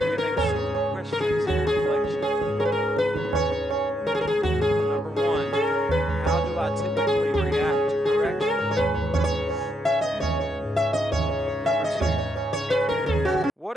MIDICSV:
0, 0, Header, 1, 4, 480
1, 0, Start_track
1, 0, Tempo, 367422
1, 493, Time_signature, 4, 2, 24, 8
1, 8647, Tempo, 358852
1, 17851, End_track
2, 0, Start_track
2, 0, Title_t, "Sitar"
2, 0, Program_c, 0, 104
2, 0, Note_on_c, 0, 71, 88
2, 231, Note_off_c, 0, 71, 0
2, 236, Note_on_c, 0, 70, 86
2, 476, Note_on_c, 0, 73, 32
2, 478, Note_off_c, 0, 70, 0
2, 483, Note_on_c, 0, 68, 70
2, 709, Note_off_c, 0, 73, 0
2, 723, Note_on_c, 0, 73, 32
2, 954, Note_off_c, 0, 73, 0
2, 975, Note_on_c, 0, 73, 36
2, 1163, Note_off_c, 0, 68, 0
2, 1201, Note_off_c, 0, 73, 0
2, 1471, Note_on_c, 0, 70, 84
2, 1569, Note_off_c, 0, 70, 0
2, 1574, Note_on_c, 0, 68, 83
2, 1915, Note_off_c, 0, 68, 0
2, 1921, Note_on_c, 0, 66, 76
2, 2172, Note_off_c, 0, 66, 0
2, 2178, Note_on_c, 0, 68, 86
2, 2630, Note_off_c, 0, 68, 0
2, 2663, Note_on_c, 0, 73, 33
2, 2889, Note_off_c, 0, 73, 0
2, 2905, Note_on_c, 0, 68, 72
2, 3153, Note_on_c, 0, 73, 36
2, 3375, Note_off_c, 0, 73, 0
2, 3389, Note_off_c, 0, 68, 0
2, 3394, Note_on_c, 0, 70, 72
2, 3460, Note_off_c, 0, 70, 0
2, 3465, Note_on_c, 0, 71, 65
2, 3543, Note_off_c, 0, 71, 0
2, 3555, Note_on_c, 0, 70, 74
2, 3887, Note_off_c, 0, 70, 0
2, 3899, Note_on_c, 0, 71, 80
2, 4136, Note_on_c, 0, 73, 36
2, 4348, Note_off_c, 0, 73, 0
2, 4377, Note_on_c, 0, 73, 83
2, 4379, Note_off_c, 0, 71, 0
2, 4580, Note_off_c, 0, 73, 0
2, 4595, Note_on_c, 0, 73, 36
2, 4817, Note_off_c, 0, 73, 0
2, 4840, Note_on_c, 0, 73, 35
2, 5059, Note_off_c, 0, 73, 0
2, 5312, Note_on_c, 0, 70, 87
2, 5412, Note_off_c, 0, 70, 0
2, 5417, Note_on_c, 0, 68, 85
2, 5494, Note_off_c, 0, 68, 0
2, 5500, Note_on_c, 0, 70, 70
2, 5579, Note_off_c, 0, 70, 0
2, 5584, Note_on_c, 0, 68, 90
2, 5786, Note_off_c, 0, 68, 0
2, 5791, Note_on_c, 0, 66, 81
2, 6013, Note_off_c, 0, 66, 0
2, 6028, Note_on_c, 0, 68, 79
2, 6266, Note_on_c, 0, 73, 31
2, 6472, Note_off_c, 0, 68, 0
2, 6489, Note_off_c, 0, 73, 0
2, 6747, Note_on_c, 0, 68, 77
2, 6979, Note_on_c, 0, 73, 37
2, 7203, Note_off_c, 0, 73, 0
2, 7222, Note_off_c, 0, 68, 0
2, 7227, Note_on_c, 0, 70, 82
2, 7459, Note_on_c, 0, 73, 32
2, 7681, Note_off_c, 0, 73, 0
2, 7715, Note_off_c, 0, 70, 0
2, 7725, Note_on_c, 0, 71, 76
2, 7953, Note_on_c, 0, 73, 34
2, 8166, Note_off_c, 0, 73, 0
2, 8186, Note_on_c, 0, 73, 73
2, 8201, Note_off_c, 0, 71, 0
2, 8402, Note_off_c, 0, 73, 0
2, 8418, Note_on_c, 0, 73, 34
2, 8636, Note_off_c, 0, 73, 0
2, 8654, Note_on_c, 0, 73, 34
2, 8870, Note_off_c, 0, 73, 0
2, 8886, Note_on_c, 0, 73, 33
2, 9113, Note_on_c, 0, 70, 100
2, 9114, Note_off_c, 0, 73, 0
2, 9244, Note_off_c, 0, 70, 0
2, 9250, Note_on_c, 0, 68, 77
2, 9604, Note_off_c, 0, 68, 0
2, 9610, Note_on_c, 0, 66, 75
2, 9846, Note_off_c, 0, 66, 0
2, 9851, Note_on_c, 0, 68, 79
2, 10080, Note_on_c, 0, 73, 33
2, 10306, Note_off_c, 0, 68, 0
2, 10316, Note_off_c, 0, 73, 0
2, 10334, Note_on_c, 0, 73, 34
2, 10564, Note_off_c, 0, 73, 0
2, 10566, Note_on_c, 0, 68, 69
2, 10861, Note_off_c, 0, 68, 0
2, 10861, Note_on_c, 0, 66, 69
2, 11026, Note_off_c, 0, 66, 0
2, 11036, Note_on_c, 0, 70, 81
2, 11279, Note_on_c, 0, 73, 35
2, 11428, Note_off_c, 0, 73, 0
2, 11444, Note_on_c, 0, 73, 64
2, 11472, Note_off_c, 0, 70, 0
2, 11519, Note_on_c, 0, 71, 81
2, 11537, Note_off_c, 0, 73, 0
2, 11756, Note_on_c, 0, 73, 36
2, 11983, Note_off_c, 0, 71, 0
2, 11998, Note_off_c, 0, 73, 0
2, 12015, Note_on_c, 0, 73, 84
2, 12078, Note_off_c, 0, 73, 0
2, 12083, Note_on_c, 0, 71, 71
2, 12146, Note_off_c, 0, 71, 0
2, 12152, Note_on_c, 0, 73, 100
2, 12469, Note_off_c, 0, 73, 0
2, 12485, Note_on_c, 0, 73, 38
2, 12724, Note_off_c, 0, 73, 0
2, 12971, Note_on_c, 0, 76, 97
2, 13180, Note_off_c, 0, 76, 0
2, 13186, Note_on_c, 0, 75, 78
2, 13434, Note_off_c, 0, 75, 0
2, 13440, Note_on_c, 0, 73, 65
2, 13680, Note_off_c, 0, 73, 0
2, 13704, Note_on_c, 0, 73, 36
2, 13933, Note_off_c, 0, 73, 0
2, 14192, Note_on_c, 0, 76, 90
2, 14411, Note_off_c, 0, 76, 0
2, 14416, Note_on_c, 0, 75, 86
2, 14661, Note_off_c, 0, 75, 0
2, 14666, Note_on_c, 0, 73, 68
2, 14888, Note_off_c, 0, 73, 0
2, 14904, Note_on_c, 0, 73, 36
2, 15131, Note_off_c, 0, 73, 0
2, 15146, Note_on_c, 0, 73, 31
2, 15372, Note_off_c, 0, 73, 0
2, 15389, Note_on_c, 0, 76, 93
2, 15630, Note_off_c, 0, 76, 0
2, 15635, Note_on_c, 0, 75, 80
2, 15767, Note_off_c, 0, 75, 0
2, 15783, Note_on_c, 0, 75, 52
2, 15861, Note_on_c, 0, 73, 37
2, 15862, Note_off_c, 0, 75, 0
2, 15868, Note_off_c, 0, 73, 0
2, 15868, Note_on_c, 0, 73, 78
2, 16069, Note_off_c, 0, 73, 0
2, 16085, Note_on_c, 0, 73, 39
2, 16306, Note_off_c, 0, 73, 0
2, 16322, Note_on_c, 0, 73, 40
2, 16537, Note_off_c, 0, 73, 0
2, 16553, Note_on_c, 0, 73, 99
2, 16785, Note_on_c, 0, 71, 100
2, 16788, Note_off_c, 0, 73, 0
2, 17025, Note_off_c, 0, 71, 0
2, 17030, Note_on_c, 0, 70, 91
2, 17259, Note_off_c, 0, 70, 0
2, 17265, Note_on_c, 0, 68, 92
2, 17500, Note_off_c, 0, 68, 0
2, 17517, Note_on_c, 0, 66, 90
2, 17761, Note_off_c, 0, 66, 0
2, 17766, Note_on_c, 0, 61, 72
2, 17851, Note_off_c, 0, 61, 0
2, 17851, End_track
3, 0, Start_track
3, 0, Title_t, "Tanpura"
3, 0, Program_c, 1, 104
3, 0, Note_on_c, 1, 37, 60
3, 0, Note_on_c, 1, 44, 64
3, 0, Note_on_c, 1, 49, 57
3, 500, Note_off_c, 1, 44, 0
3, 500, Note_on_c, 1, 44, 58
3, 1191, Note_off_c, 1, 49, 0
3, 1191, Note_on_c, 1, 49, 60
3, 1882, Note_off_c, 1, 49, 0
3, 1882, Note_on_c, 1, 49, 53
3, 2554, Note_off_c, 1, 37, 0
3, 2560, Note_on_c, 1, 37, 53
3, 3219, Note_off_c, 1, 44, 0
3, 3219, Note_on_c, 1, 44, 66
3, 3884, Note_off_c, 1, 49, 0
3, 3884, Note_on_c, 1, 49, 54
3, 4564, Note_off_c, 1, 49, 0
3, 4564, Note_on_c, 1, 49, 59
3, 5227, Note_off_c, 1, 37, 0
3, 5232, Note_on_c, 1, 37, 55
3, 5906, Note_off_c, 1, 44, 0
3, 5911, Note_on_c, 1, 44, 60
3, 6584, Note_off_c, 1, 49, 0
3, 6584, Note_on_c, 1, 49, 65
3, 7245, Note_off_c, 1, 49, 0
3, 7245, Note_on_c, 1, 49, 55
3, 7926, Note_off_c, 1, 37, 0
3, 7931, Note_on_c, 1, 37, 52
3, 8587, Note_off_c, 1, 44, 0
3, 8593, Note_on_c, 1, 44, 59
3, 9273, Note_off_c, 1, 49, 0
3, 9273, Note_on_c, 1, 49, 60
3, 9959, Note_off_c, 1, 49, 0
3, 9959, Note_on_c, 1, 49, 59
3, 10640, Note_off_c, 1, 37, 0
3, 10645, Note_on_c, 1, 37, 55
3, 11299, Note_off_c, 1, 44, 0
3, 11304, Note_on_c, 1, 44, 59
3, 11987, Note_off_c, 1, 49, 0
3, 11987, Note_on_c, 1, 49, 61
3, 12652, Note_off_c, 1, 49, 0
3, 12652, Note_on_c, 1, 49, 58
3, 13328, Note_off_c, 1, 37, 0
3, 13333, Note_on_c, 1, 37, 58
3, 14002, Note_off_c, 1, 44, 0
3, 14007, Note_on_c, 1, 44, 56
3, 14668, Note_off_c, 1, 49, 0
3, 14668, Note_on_c, 1, 49, 60
3, 15339, Note_off_c, 1, 49, 0
3, 15339, Note_on_c, 1, 49, 54
3, 15875, Note_off_c, 1, 44, 0
3, 15875, Note_on_c, 1, 44, 63
3, 16555, Note_off_c, 1, 49, 0
3, 16555, Note_on_c, 1, 49, 60
3, 17209, Note_off_c, 1, 49, 0
3, 17209, Note_on_c, 1, 49, 64
3, 17848, Note_off_c, 1, 37, 0
3, 17851, Note_off_c, 1, 44, 0
3, 17851, Note_off_c, 1, 49, 0
3, 17851, End_track
4, 0, Start_track
4, 0, Title_t, "Tabla"
4, 4, Note_on_c, 9, 37, 77
4, 135, Note_off_c, 9, 37, 0
4, 247, Note_on_c, 9, 62, 76
4, 377, Note_off_c, 9, 62, 0
4, 494, Note_on_c, 9, 60, 97
4, 494, Note_on_c, 9, 64, 89
4, 625, Note_off_c, 9, 60, 0
4, 625, Note_off_c, 9, 64, 0
4, 733, Note_on_c, 9, 62, 81
4, 864, Note_off_c, 9, 62, 0
4, 977, Note_on_c, 9, 60, 73
4, 1107, Note_off_c, 9, 60, 0
4, 1221, Note_on_c, 9, 62, 56
4, 1351, Note_off_c, 9, 62, 0
4, 1468, Note_on_c, 9, 62, 73
4, 1586, Note_off_c, 9, 62, 0
4, 1586, Note_on_c, 9, 62, 56
4, 1707, Note_on_c, 9, 37, 60
4, 1717, Note_off_c, 9, 62, 0
4, 1823, Note_on_c, 9, 62, 56
4, 1838, Note_off_c, 9, 37, 0
4, 1951, Note_on_c, 9, 63, 82
4, 1951, Note_on_c, 9, 64, 69
4, 1953, Note_off_c, 9, 62, 0
4, 2082, Note_off_c, 9, 63, 0
4, 2082, Note_off_c, 9, 64, 0
4, 2190, Note_on_c, 9, 60, 60
4, 2311, Note_on_c, 9, 37, 60
4, 2320, Note_off_c, 9, 60, 0
4, 2429, Note_on_c, 9, 60, 68
4, 2441, Note_off_c, 9, 37, 0
4, 2560, Note_off_c, 9, 60, 0
4, 2673, Note_on_c, 9, 37, 51
4, 2795, Note_on_c, 9, 62, 53
4, 2804, Note_off_c, 9, 37, 0
4, 2909, Note_on_c, 9, 60, 72
4, 2925, Note_off_c, 9, 62, 0
4, 3039, Note_off_c, 9, 60, 0
4, 3155, Note_on_c, 9, 37, 55
4, 3286, Note_off_c, 9, 37, 0
4, 3401, Note_on_c, 9, 60, 73
4, 3532, Note_off_c, 9, 60, 0
4, 3638, Note_on_c, 9, 60, 60
4, 3769, Note_off_c, 9, 60, 0
4, 3876, Note_on_c, 9, 62, 78
4, 4006, Note_off_c, 9, 62, 0
4, 4006, Note_on_c, 9, 62, 58
4, 4124, Note_on_c, 9, 37, 59
4, 4136, Note_off_c, 9, 62, 0
4, 4242, Note_on_c, 9, 62, 61
4, 4255, Note_off_c, 9, 37, 0
4, 4351, Note_on_c, 9, 60, 89
4, 4351, Note_on_c, 9, 64, 83
4, 4373, Note_off_c, 9, 62, 0
4, 4481, Note_off_c, 9, 60, 0
4, 4481, Note_off_c, 9, 64, 0
4, 4593, Note_on_c, 9, 62, 74
4, 4723, Note_off_c, 9, 62, 0
4, 4840, Note_on_c, 9, 60, 79
4, 4971, Note_off_c, 9, 60, 0
4, 5085, Note_on_c, 9, 62, 57
4, 5215, Note_off_c, 9, 62, 0
4, 5325, Note_on_c, 9, 60, 72
4, 5456, Note_off_c, 9, 60, 0
4, 5556, Note_on_c, 9, 37, 60
4, 5687, Note_off_c, 9, 37, 0
4, 5802, Note_on_c, 9, 63, 82
4, 5802, Note_on_c, 9, 64, 72
4, 5932, Note_off_c, 9, 63, 0
4, 5932, Note_off_c, 9, 64, 0
4, 6034, Note_on_c, 9, 60, 57
4, 6155, Note_on_c, 9, 37, 60
4, 6165, Note_off_c, 9, 60, 0
4, 6270, Note_on_c, 9, 60, 72
4, 6286, Note_off_c, 9, 37, 0
4, 6401, Note_off_c, 9, 60, 0
4, 6513, Note_on_c, 9, 62, 57
4, 6643, Note_off_c, 9, 62, 0
4, 6755, Note_on_c, 9, 60, 76
4, 6886, Note_off_c, 9, 60, 0
4, 6989, Note_on_c, 9, 37, 55
4, 7119, Note_off_c, 9, 37, 0
4, 7220, Note_on_c, 9, 60, 78
4, 7351, Note_off_c, 9, 60, 0
4, 7458, Note_on_c, 9, 60, 62
4, 7589, Note_off_c, 9, 60, 0
4, 7696, Note_on_c, 9, 60, 73
4, 7696, Note_on_c, 9, 64, 68
4, 7827, Note_off_c, 9, 60, 0
4, 7827, Note_off_c, 9, 64, 0
4, 7943, Note_on_c, 9, 64, 50
4, 8074, Note_off_c, 9, 64, 0
4, 8180, Note_on_c, 9, 60, 94
4, 8180, Note_on_c, 9, 64, 85
4, 8311, Note_off_c, 9, 60, 0
4, 8311, Note_off_c, 9, 64, 0
4, 8413, Note_on_c, 9, 62, 75
4, 8544, Note_off_c, 9, 62, 0
4, 8645, Note_on_c, 9, 60, 77
4, 8779, Note_off_c, 9, 60, 0
4, 8893, Note_on_c, 9, 37, 52
4, 9016, Note_on_c, 9, 62, 53
4, 9026, Note_off_c, 9, 37, 0
4, 9134, Note_on_c, 9, 60, 77
4, 9150, Note_off_c, 9, 62, 0
4, 9268, Note_off_c, 9, 60, 0
4, 9380, Note_on_c, 9, 37, 54
4, 9514, Note_off_c, 9, 37, 0
4, 9621, Note_on_c, 9, 63, 73
4, 9621, Note_on_c, 9, 64, 72
4, 9755, Note_off_c, 9, 63, 0
4, 9755, Note_off_c, 9, 64, 0
4, 9870, Note_on_c, 9, 60, 59
4, 9989, Note_on_c, 9, 37, 62
4, 10004, Note_off_c, 9, 60, 0
4, 10108, Note_on_c, 9, 60, 65
4, 10123, Note_off_c, 9, 37, 0
4, 10242, Note_off_c, 9, 60, 0
4, 10352, Note_on_c, 9, 62, 55
4, 10486, Note_off_c, 9, 62, 0
4, 10587, Note_on_c, 9, 60, 76
4, 10720, Note_off_c, 9, 60, 0
4, 10828, Note_on_c, 9, 37, 52
4, 10961, Note_off_c, 9, 37, 0
4, 11059, Note_on_c, 9, 60, 70
4, 11193, Note_off_c, 9, 60, 0
4, 11306, Note_on_c, 9, 60, 60
4, 11440, Note_off_c, 9, 60, 0
4, 11551, Note_on_c, 9, 60, 75
4, 11551, Note_on_c, 9, 64, 71
4, 11685, Note_off_c, 9, 60, 0
4, 11685, Note_off_c, 9, 64, 0
4, 11790, Note_on_c, 9, 64, 54
4, 11924, Note_off_c, 9, 64, 0
4, 12027, Note_on_c, 9, 60, 103
4, 12027, Note_on_c, 9, 64, 93
4, 12161, Note_off_c, 9, 60, 0
4, 12161, Note_off_c, 9, 64, 0
4, 12266, Note_on_c, 9, 62, 72
4, 12399, Note_off_c, 9, 62, 0
4, 12506, Note_on_c, 9, 60, 68
4, 12640, Note_off_c, 9, 60, 0
4, 12754, Note_on_c, 9, 62, 57
4, 12887, Note_off_c, 9, 62, 0
4, 12986, Note_on_c, 9, 60, 71
4, 13120, Note_off_c, 9, 60, 0
4, 13236, Note_on_c, 9, 62, 74
4, 13370, Note_off_c, 9, 62, 0
4, 13473, Note_on_c, 9, 60, 89
4, 13473, Note_on_c, 9, 64, 86
4, 13607, Note_off_c, 9, 60, 0
4, 13607, Note_off_c, 9, 64, 0
4, 14193, Note_on_c, 9, 60, 68
4, 14327, Note_off_c, 9, 60, 0
4, 14438, Note_on_c, 9, 62, 70
4, 14572, Note_off_c, 9, 62, 0
4, 14676, Note_on_c, 9, 60, 75
4, 14676, Note_on_c, 9, 64, 74
4, 14810, Note_off_c, 9, 60, 0
4, 14810, Note_off_c, 9, 64, 0
4, 15392, Note_on_c, 9, 60, 75
4, 15526, Note_off_c, 9, 60, 0
4, 15621, Note_on_c, 9, 62, 75
4, 15755, Note_off_c, 9, 62, 0
4, 15861, Note_on_c, 9, 60, 95
4, 15861, Note_on_c, 9, 64, 90
4, 15995, Note_off_c, 9, 60, 0
4, 15995, Note_off_c, 9, 64, 0
4, 16099, Note_on_c, 9, 62, 88
4, 16233, Note_off_c, 9, 62, 0
4, 16340, Note_on_c, 9, 60, 78
4, 16474, Note_off_c, 9, 60, 0
4, 16580, Note_on_c, 9, 62, 64
4, 16714, Note_off_c, 9, 62, 0
4, 16819, Note_on_c, 9, 60, 93
4, 16953, Note_off_c, 9, 60, 0
4, 17056, Note_on_c, 9, 37, 65
4, 17190, Note_off_c, 9, 37, 0
4, 17297, Note_on_c, 9, 63, 88
4, 17297, Note_on_c, 9, 64, 76
4, 17431, Note_off_c, 9, 63, 0
4, 17431, Note_off_c, 9, 64, 0
4, 17530, Note_on_c, 9, 60, 62
4, 17648, Note_on_c, 9, 37, 66
4, 17664, Note_off_c, 9, 60, 0
4, 17770, Note_on_c, 9, 60, 81
4, 17782, Note_off_c, 9, 37, 0
4, 17851, Note_off_c, 9, 60, 0
4, 17851, End_track
0, 0, End_of_file